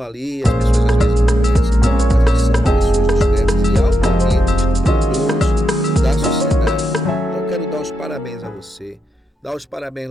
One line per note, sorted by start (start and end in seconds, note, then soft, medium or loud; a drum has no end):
0.44 2.62 A#1 medium
0.44 1.34 A#2 medium
0.44 2.64 G#3 medium
0.44 1.34 A#3 medium
0.44 2.64 A#3 medium
0.44 2.64 C#4 medium
0.44 1.35 C#4 medium
0.44 1.58 G#4 loud
0.44 1.35 G#4 medium
0.44 1.36 C5 medium
0.44 kick loud
0.44 high agogo medium
0.44 shaker medium
0.61 shaker medium
0.74 shaker medium
0.89 cross-stick medium
0.89 shaker medium
1.01 kick loud
1.01 high agogo medium
1.01 low woodblock medium
1.01 shaker medium
1.16 shaker medium
1.28 cross-stick medium
1.28 shaker loud
1.44 high agogo medium
1.44 shaker medium
1.55 2.02 A#4 loud
1.55 kick loud
1.55 shaker medium
1.72 shaker medium
1.82 2.50 A#2 medium
1.82 2.51 A#3 medium
1.82 1.91 C4 medium
1.82 2.52 G#4 medium
1.82 2.52 C#5 medium
1.82 high agogo medium
1.82 shaker medium
1.90 2.55 C#4 medium
1.99 2.11 C#5 loud
1.99 shaker medium
2.10 2.51 C#5 loud
2.10 kick loud
2.10 shaker medium
2.27 cross-stick medium
2.27 high agogo medium
2.27 shaker soft
2.38 shaker medium
2.54 cross-stick loud
2.54 shaker medium
2.64 4.82 F1 medium
2.64 3.54 F3 medium
2.64 4.84 F3 medium
2.64 4.84 G#3 medium
2.64 3.54 C4 medium
2.64 4.84 C4 medium
2.64 4.84 D#4 medium
2.64 3.72 G#4 loud
2.64 3.55 G#4 medium
2.64 3.56 D#5 medium
2.64 3.55 G5 medium
2.64 kick loud
2.64 high agogo medium
2.64 shaker medium
2.81 shaker medium
2.94 shaker medium
3.09 cross-stick medium
3.09 shaker medium
3.21 kick loud
3.21 high agogo medium
3.21 low woodblock medium
3.21 shaker medium
3.37 shaker medium
3.48 cross-stick loud
3.48 shaker medium
3.64 high agogo medium
3.64 shaker medium
3.76 4.17 A#4 loud
3.76 kick loud
3.76 shaker medium
3.92 shaker medium
4.02 4.70 F3 medium
4.02 4.71 C4 medium
4.02 4.71 G4 medium
4.02 4.72 G#4 medium
4.02 4.72 D#5 medium
4.02 cross-stick medium
4.02 high agogo medium
4.02 shaker medium
4.20 4.31 C5 medium
4.20 shaker medium
4.30 4.72 C5 loud
4.30 kick medium
4.30 shaker medium
4.47 high agogo medium
4.47 shaker soft
4.58 shaker medium
4.75 shaker medium
4.84 5.74 D#3 medium
4.84 7.04 D#3 medium
4.84 7.04 F#3 medium
4.84 7.04 A#3 medium
4.84 5.75 C#4 medium
4.84 7.04 C#4 medium
4.84 5.75 F4 medium
4.84 5.76 F#4 medium
4.84 5.99 G#4 loud
4.84 5.76 D#5 medium
4.84 kick loud
4.84 high agogo medium
4.84 shaker medium
5.01 shaker medium
5.14 open hi-hat medium
5.14 shaker medium
5.29 cross-stick medium
5.29 shaker medium
5.41 kick loud
5.41 high agogo medium
5.41 low woodblock medium
5.41 shaker medium
5.57 shaker medium
5.69 cross-stick loud
5.69 open hi-hat medium
5.69 shaker medium
5.84 high agogo medium
5.84 shaker medium
5.96 6.43 A#4 loud
5.96 kick loud
5.96 shaker medium
6.12 shaker medium
6.22 6.91 D#3 medium
6.22 6.91 C#4 medium
6.22 6.92 F4 medium
6.22 6.92 F#4 medium
6.22 6.93 D#5 medium
6.22 open hi-hat medium
6.22 high agogo medium
6.22 shaker medium
6.40 6.52 C#5 loud
6.40 shaker medium
6.51 6.92 C#5 loud
6.51 kick medium
6.51 shaker medium
6.67 cross-stick medium
6.67 high agogo medium
6.67 shaker soft
6.79 open hi-hat soft
6.79 shaker medium
6.95 cross-stick loud
6.95 shaker medium
7.05 7.94 F#3 medium
7.05 9.24 F#3 medium
7.05 7.95 C#4 medium
7.05 9.24 C#4 medium
7.05 9.24 E4 medium
7.05 9.24 A4 loud
7.05 7.96 A4 medium
7.05 8.19 A4 loud
7.05 7.96 E5 medium
7.05 7.95 G#5 medium
8.18 8.45 A#4 medium
8.42 9.11 F#3 medium
8.42 9.11 C#4 medium
8.42 8.63 G#4 medium
8.42 9.12 A4 medium
8.42 9.13 B4 medium
8.42 9.12 G#5 medium
8.62 9.00 A4 medium